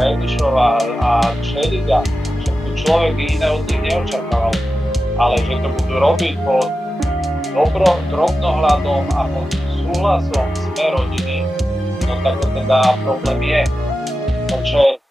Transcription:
Already playing: clean electric guitar G#3 D4, upright piano A#3, soft synth lead F5
0.00 fingered electric bass A#1, clean electric guitar A#2 F3, string machine D3 A#3 G#4, upright piano F4 G#4 D5
0.20 soft synth lead D5
0.39 kick, closed hi-hat
0.80 clean electric guitar F3 G#3 D4, closed hi-hat
1.01 fingered electric bass A#1, kick, snare
1.22 snare, closed hi-hat
1.63 fingered electric bass G#1, closed hi-hat
2.04 fingered electric bass G1, clean electric guitar A#2 F3 G#3 D4, kick, closed hi-hat
2.25 closed hi-hat
2.46 fingered electric bass G#1, kick, closed hi-hat
2.86 fingered electric bass G1, clean electric guitar A#2 F3 G#3 D4, snare, closed hi-hat
3.28 fingered electric bass G1, kick, open hi-hat
3.67 fingered electric bass F1, string machine D#3 G4, clean electric guitar F3 G#3, upright piano G#3 F4 G4, kick, closed hi-hat
3.72 string machine G#3, clean electric guitar D#4 G4, upright piano D#5
3.90 closed hi-hat
4.12 closed hi-hat
4.32 fingered electric bass F1, kick, snare
4.53 fingered electric bass C2, soft synth lead C5, snare, closed hi-hat
4.95 fingered electric bass G#1, kick, closed hi-hat
5.34 fingered electric bass D#2, clean electric guitar F3 G#3 D#4, soft synth lead D#5, kick, closed hi-hat
5.39 clean electric guitar G4
5.78 fingered electric bass F2, kick, closed hi-hat
6.19 soft synth lead F5, snare, closed hi-hat
6.62 closed hi-hat
6.99 fingered electric bass D#2, string machine C#3, clean electric guitar D#3 C#4 F4, upright piano C#4 F4 G4, kick, closed hi-hat
7.04 string machine G3 F4, clean electric guitar G4, upright piano D#5, soft synth lead F5
7.24 closed hi-hat
7.42 clean electric guitar C#4 F4 G4, closed hi-hat
7.47 soft synth lead D#5
7.65 fingered electric bass D#2, kick, snare
7.86 snare, closed hi-hat
8.28 fingered electric bass C#2, closed hi-hat
8.67 fingered electric bass F2, clean electric guitar D#3 C#4 F4, kick, closed hi-hat
8.71 clean electric guitar G4
9.08 fingered electric bass D#2, upright piano C#4 F4 G4 D#5, kick, closed hi-hat
9.51 fingered electric bass C#2, snare, closed hi-hat
9.93 fingered electric bass D#2, closed hi-hat
10.33 fingered electric bass F2, string machine D#3, clean electric guitar F3 G#3 D#4 G4, upright piano F4 G4 G#4, kick, closed hi-hat
10.37 string machine F3 G5, upright piano D#5
10.55 closed hi-hat
10.76 clean electric guitar D#4 G4, closed hi-hat
10.97 fingered electric bass F2, kick, snare
11.18 soft synth lead C5, snare, closed hi-hat
11.59 fingered electric bass G2, kick, closed hi-hat
12.00 fingered electric bass F2, clean electric guitar F3 G#3 D#4 G4, soft synth lead D#5, kick, closed hi-hat
12.22 soft synth lead C#5
12.42 fingered electric bass G#2, soft synth lead D#5, kick, closed hi-hat
12.83 clean electric guitar F3 G#3 D#4 G4, snare, closed hi-hat
13.05 soft synth lead D#5
13.22 fingered electric bass A#1, string machine D3 A#3 G#4, clean electric guitar F3 G#3, upright piano A#3 F4 G#4, soft synth lead D5, closed hi-hat
13.27 clean electric guitar A#2, upright piano F5
13.66 kick, closed hi-hat
13.89 soft synth lead F5
14.07 soft synth lead D#5, closed hi-hat
14.28 fingered electric bass A#1, kick, snare
14.49 snare, closed hi-hat
14.73 soft synth lead D5

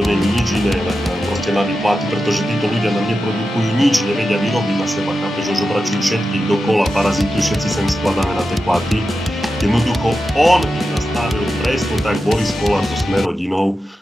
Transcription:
Already playing: lead electric guitar F3 F4
0.04 picked electric bass F1, distorted electric guitar F2 C3 F3 A3 C4 F4, kick, ride
0.21 picked electric bass F1, distorted electric guitar F2 C3 F3 A3 C4 F4, snare
0.32 lead electric guitar F3 F4
0.38 picked electric bass F1, distorted electric guitar F2 C3 F3 A3 C4 F4, kick, ride
0.55 picked electric bass C2, distorted electric guitar F2 C3 F3 A3 C4 F4, lead electric guitar G3 G4, snare
0.72 picked electric bass F1, distorted electric guitar F2 C3 F3 A3 C4 F4, lead electric guitar A3 A4, kick, ride
0.89 picked electric bass D2, distorted electric guitar F2 C3 F3 A3 C4 F4, snare
1.06 picked electric bass F2, distorted electric guitar F2 C3 F3 A3 C4 F4, lead electric guitar C4 C5, kick, snare
1.22 picked electric bass F1, distorted electric guitar F2 C3 F3 A3 C4 F4, snare
1.39 distorted electric guitar D3 A3 D4 F#4, lead electric guitar D4 D5
1.75 lead electric guitar E4 E5
2.07 distorted electric guitar D3 A3 D4, lead electric guitar D4 D5
2.24 distorted electric guitar D3 A3 D4 F#4
2.41 distorted electric guitar D3 A3 D4 F#4
2.59 distorted electric guitar F2 C3 F3 A3 C4 F4
2.78 lead electric guitar F4 F5
3.27 distorted electric guitar F2 C3 F3
3.45 distorted electric guitar F3 A3 C4 F4
3.61 distorted electric guitar F3 A3 C4 F4
3.81 lead electric guitar B3 B4
3.95 distorted electric guitar G2 D3 G3 B3 D4
4.14 lead electric guitar D4 D5
4.48 lead electric guitar E4 E5
4.64 distorted electric guitar G2 D3 G3
4.81 distorted electric guitar G2 D3 G3 B3 D4, lead electric guitar D4 D5
4.98 distorted electric guitar G2 D3 G3 B3 D4
5.32 distorted electric guitar G2 D3 G3 B3 D4
5.50 lead electric guitar F#4 F#5
6.00 distorted electric guitar G2 D3 G3
6.17 distorted electric guitar G2 D3 G3 B3 D4
6.34 distorted electric guitar G2 D3 G3 B3 D4
6.53 lead electric guitar B3 B4
6.85 picked electric bass D2, distorted electric guitar D3 F#3 A3 D4, lead electric guitar D4 D5, kick, crash
7.04 snare
7.21 picked electric bass D2, lead electric guitar E4 E5, kick, ride
7.38 picked electric bass D2, snare
7.53 picked electric bass D2, distorted electric guitar D3 A3 D4, lead electric guitar D4 D5, kick, ride
7.71 picked electric bass D2, distorted electric guitar D3 F#3 A3 D4, snare
7.87 picked electric bass D2, distorted electric guitar D3 F#3 A3 D4, kick, ride
8.04 picked electric bass F1, distorted electric guitar F2 C3 F3 A3 C4, snare
8.22 picked electric bass F1, lead electric guitar F4 F5, kick, ride
8.39 snare
8.57 picked electric bass F1, kick, ride
8.73 picked electric bass F1, distorted electric guitar F2 C3 F3, snare
8.91 picked electric bass F1, distorted electric guitar F2 C3 F3 A3 C4, kick, ride
9.08 picked electric bass F1, distorted electric guitar F2 C3 F3 A3 C4, snare
9.26 picked electric bass E2, lead electric guitar C4 C5, kick, ride
9.42 picked electric bass D2, distorted electric guitar D3 F#3 A3 D4, snare
9.60 picked electric bass D2, lead electric guitar D4 D5, kick, ride
9.78 snare
9.95 picked electric bass D2, lead electric guitar E4 E5, kick, ride
10.11 picked electric bass D2, distorted electric guitar D3 A3 D4, snare
10.28 picked electric bass D2, distorted electric guitar D3 F#3 A3 D4, lead electric guitar F#4 F#5, kick, ride
10.44 picked electric bass D2, distorted electric guitar D3 F#3 A3 D4, snare
10.62 picked electric bass D2, kick, ride
10.78 distorted electric guitar D3 F#3 A3 D4, picked electric bass D3, snare
10.97 picked electric bass D2, kick, ride
11.15 snare
11.31 picked electric bass D2, kick, ride
11.47 picked electric bass D2, distorted electric guitar D3 A3 D4, snare
11.63 picked electric bass D2, distorted electric guitar D3 F#3 A3 D4, kick, ride
11.80 picked electric bass D2, distorted electric guitar D3 F#3 A3 D4, snare
11.98 picked electric bass D2, kick, snare
12.15 picked electric bass D3, snare
12.31 picked electric bass G1, distorted electric guitar G2 D3 G3 B3 D4, lead electric guitar D4 D5, kick, crash
12.49 picked electric bass G1, distorted electric guitar G2 D3 G3 B3 D4, snare
12.58 lead electric guitar G4 G5
12.66 picked electric bass G1, distorted electric guitar G2 D3 G3 B3 D4, kick, ride
12.76 lead electric guitar F#4 F#5
12.82 picked electric bass D2, distorted electric guitar G2 D3 G3 B3 D4, snare
12.99 picked electric bass G1, distorted electric guitar G2 D3 G3 B3 D4, lead electric guitar G5, kick, ride
13.04 lead electric guitar G4
13.17 picked electric bass E1, distorted electric guitar G2 D3 G3 B3 D4, snare

